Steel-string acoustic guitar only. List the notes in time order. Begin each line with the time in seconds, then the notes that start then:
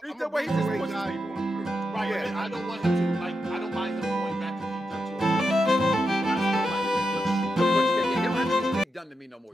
0.47 A2 E3 G3 C4 E4 C5
0.76 G3 C4 E4 C5
1.04 G3 C4 E4 C5
1.36 G3 C4 E4 C5
1.65 G3 D4 G4 B4
1.95 G3 D4 G4 B4
2.24 G3 D4 G4 B4
2.53 G3 D4 G4 B4
2.83 F3 A3 C4 F4 C5
3.13 A3 C4 F4 C5
3.43 A3 C4 F4 C5
3.72 A3 C4 F4 C5
4.01 G3 D4 G4 B4
4.29 G3 D4 G4 B4
4.60 G3 D4 G4 B4
4.90 G3 D4 G4 B4
5.19 A2 E3 G3 C4 E4 A4
5.36 G3 C4 E4 A4
5.47 G3 C4 E4 A4
5.65 G3 C4 E4 A4
5.79 A2 E3 G3 C4 E4 A4
5.94 G3 C4 E4 A4
6.07 G3 C4 E4 A4
6.23 G3 C4 E4 A4
6.37 G3 D4 G4 B4
6.53 D4 G4 B4
6.66 G3 D4 G4 B4
6.83 D4 G4 B4
6.95 G3 D4 G4 B4
7.13 D4 G4 B4
7.25 G3 D4 G4 B4
7.43 D4 G4 B4
7.56 F3 A3 C4 F4 A4
7.72 C4 F4 A4
7.85 A3 C4 F4 A4
8.00 C4 F4 A4
8.14 F3 A3 C4 F4 A4
8.31 C4 F4 A4
8.43 A3 C4 F4 A4
8.59 C4 F4 A4
8.72 G3 D4 G4 B4